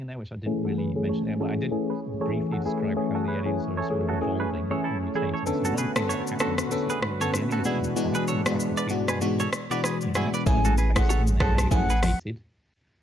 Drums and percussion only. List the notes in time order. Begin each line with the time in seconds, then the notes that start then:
5.46 shaker
5.65 shaker
5.78 shaker
5.96 cross-stick, shaker
6.10 shaker
6.27 shaker
6.39 cross-stick, shaker
6.58 cross-stick, shaker
6.71 shaker
6.90 shaker
7.02 cross-stick
7.21 shaker
7.34 cross-stick, shaker
7.51 shaker
7.64 shaker
7.84 shaker
7.96 shaker
8.15 shaker
8.28 shaker
8.46 cross-stick, shaker
8.60 shaker
8.77 shaker
8.89 shaker
9.08 cross-stick, shaker
9.21 shaker
9.40 shaker
9.53 cross-stick, shaker
9.71 shaker
9.84 cross-stick, shaker
10.01 shaker
10.14 cross-stick, shaker
10.34 shaker
10.46 kick, low conga, shaker
10.65 shaker
10.78 low bongo, shaker
10.96 kick, cross-stick, low bongo, shaker
11.10 high bongo, shaker
11.27 shaker
11.40 kick, cross-stick
11.58 cross-stick, high bongo, shaker
11.71 kick, low conga, shaker
11.90 shaker
12.03 cross-stick, open hi-hat, high bongo, low bongo, low conga, shaker